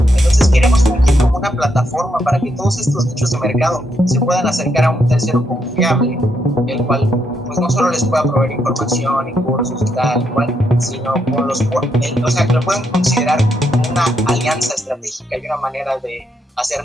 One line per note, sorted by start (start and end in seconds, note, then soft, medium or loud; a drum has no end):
0.08 0.18 B1 medium
0.08 open hi-hat medium
0.18 0.30 B1 loud
0.18 open hi-hat loud
0.30 0.41 B1 medium
0.30 closed hi-hat medium
0.41 0.46 F#3 medium
0.41 kick loud
0.41 closed hi-hat medium
0.53 0.63 B1 medium
0.53 0.60 C3 medium
0.63 0.75 B1 loud
0.63 0.69 B3 medium
0.63 open hi-hat loud
0.75 0.85 B1 medium
0.75 closed hi-hat medium
0.86 0.94 A2 medium
0.86 closed hi-hat medium
0.97 1.08 B1 medium
1.08 1.19 B1 loud
1.08 1.13 D3 medium
1.08 open hi-hat loud
1.20 1.30 B1 medium
1.20 1.25 B2 loud
1.20 closed hi-hat medium
1.30 closed hi-hat medium
1.42 1.47 B2 medium
1.42 closed hi-hat medium
1.53 1.56 B2 medium
1.53 closed hi-hat medium
1.65 1.68 A2 medium
1.65 closed hi-hat medium
1.75 1.79 B2 loud
1.75 closed hi-hat medium
1.87 closed hi-hat medium
1.98 closed hi-hat medium
2.09 closed hi-hat medium
2.20 2.25 F#3 medium
2.20 closed hi-hat medium
2.32 2.39 C3 medium
2.32 closed hi-hat medium
2.42 2.48 B3 medium
2.42 closed hi-hat medium
2.54 closed hi-hat medium
2.65 2.73 A2 medium
2.65 closed hi-hat medium
2.77 closed hi-hat medium
2.87 2.93 D3 medium
2.87 closed hi-hat medium
2.99 3.04 B2 loud
2.99 closed hi-hat medium
3.10 closed hi-hat medium
3.21 3.26 B2 medium
3.21 closed hi-hat medium
3.32 3.35 B2 medium
3.32 closed hi-hat medium
3.44 3.47 A2 medium
3.44 closed hi-hat medium
3.54 3.58 B2 loud
3.54 closed hi-hat medium
3.66 closed hi-hat medium
3.77 closed hi-hat medium
3.88 closed hi-hat medium
3.99 4.05 F#3 medium
3.99 closed hi-hat medium
4.11 4.18 C3 medium
4.11 closed hi-hat medium
4.21 4.27 B3 medium
4.21 closed hi-hat medium
4.33 closed hi-hat medium
4.44 4.52 A2 medium
4.44 closed hi-hat medium
4.56 closed hi-hat medium
4.66 4.72 D3 medium
4.66 closed hi-hat medium
4.78 4.83 B2 loud
4.78 closed hi-hat medium
4.89 closed hi-hat medium
5.00 5.05 B2 medium
5.00 closed hi-hat medium
5.11 5.14 B2 medium
5.11 closed hi-hat medium
5.23 5.26 A2 medium
5.23 closed hi-hat medium
5.33 5.37 B2 loud
5.33 closed hi-hat medium
5.45 closed hi-hat medium
5.56 closed hi-hat medium
5.68 closed hi-hat medium
5.78 5.84 F#3 medium
5.78 closed hi-hat medium
5.90 5.97 C3 medium
5.90 closed hi-hat medium
6.01 6.06 B3 medium
6.01 closed hi-hat medium
6.12 closed hi-hat medium
6.23 6.31 A2 medium
6.23 closed hi-hat medium
6.35 closed hi-hat medium
6.45 6.51 D3 medium
6.45 closed hi-hat medium
6.57 6.62 B2 loud
6.57 closed hi-hat medium
6.68 closed hi-hat medium
6.80 6.84 B2 medium
6.80 closed hi-hat soft
6.90 6.93 B2 medium
6.90 closed hi-hat medium
7.02 7.05 A2 medium
7.02 closed hi-hat soft
7.12 7.16 B2 loud
7.12 closed hi-hat medium
7.24 closed hi-hat soft
7.35 closed hi-hat medium
7.47 closed hi-hat soft
7.57 7.63 F#3 medium
7.57 closed hi-hat medium
7.69 7.76 C3 medium
7.69 closed hi-hat soft
7.80 7.85 B3 medium
7.80 closed hi-hat medium
7.92 closed hi-hat soft
8.02 8.10 A2 medium
8.02 closed hi-hat medium
8.14 closed hi-hat medium
8.24 8.30 D3 medium
8.24 closed hi-hat medium
8.36 8.41 B2 loud
8.36 closed hi-hat soft
8.47 closed hi-hat medium
8.59 8.64 B2 medium
8.59 closed hi-hat soft
8.69 8.72 B2 medium
8.69 closed hi-hat medium
8.81 8.84 A2 medium
8.81 closed hi-hat soft
8.92 8.95 B2 loud
8.92 closed hi-hat medium
9.04 closed hi-hat soft
9.14 closed hi-hat medium
9.26 closed hi-hat soft
9.36 9.42 F#3 medium
9.36 closed hi-hat medium
9.48 9.55 C3 medium
9.48 closed hi-hat soft
9.59 9.64 B3 medium
9.59 closed hi-hat medium
9.71 closed hi-hat soft
9.81 9.89 A2 medium
9.81 closed hi-hat medium
9.93 closed hi-hat soft
10.04 10.09 D3 medium
10.04 closed hi-hat medium
10.15 10.20 B2 loud
10.15 closed hi-hat soft
10.26 closed hi-hat medium
10.38 10.43 B2 medium
10.38 closed hi-hat soft
10.48 10.52 B2 medium
10.48 closed hi-hat medium
10.60 10.63 A2 medium
10.60 closed hi-hat soft
10.71 10.74 B2 loud
10.71 closed hi-hat medium
10.83 closed hi-hat soft
10.93 closed hi-hat medium
11.05 closed hi-hat soft
11.15 11.21 F#3 medium
11.15 closed hi-hat medium
11.27 11.35 C3 medium
11.27 closed hi-hat soft
11.38 11.43 B3 medium
11.38 closed hi-hat medium
11.50 closed hi-hat soft
11.60 11.68 A2 medium
11.60 closed hi-hat medium
11.72 closed hi-hat soft
11.83 11.88 D3 medium
11.83 closed hi-hat medium
11.94 11.99 B2 loud
11.94 closed hi-hat soft
12.05 closed hi-hat medium
12.17 12.22 B2 medium
12.17 closed hi-hat medium
12.27 12.31 B2 medium
12.27 closed hi-hat medium
12.39 12.42 A2 medium
12.39 closed hi-hat medium
12.50 12.53 B2 loud
12.50 closed hi-hat medium
12.62 closed hi-hat soft
12.72 closed hi-hat medium
12.84 closed hi-hat medium
12.94 13.00 F#3 medium
12.94 closed hi-hat medium
13.06 13.14 C3 medium
13.06 closed hi-hat soft
13.17 13.22 B3 medium
13.17 closed hi-hat medium
13.29 closed hi-hat medium
13.39 13.47 A2 medium
13.39 closed hi-hat medium
13.51 closed hi-hat medium
13.62 13.67 D3 medium
13.62 closed hi-hat medium
13.73 13.78 B2 loud
13.73 closed hi-hat medium
13.84 closed hi-hat medium
13.96 14.01 B2 medium
13.96 closed hi-hat medium
14.06 14.10 B2 medium
14.06 closed hi-hat medium
14.18 14.21 A2 medium
14.18 closed hi-hat medium
14.29 14.32 B2 loud
14.29 closed hi-hat medium
14.41 closed hi-hat medium
14.51 closed hi-hat medium
14.63 closed hi-hat medium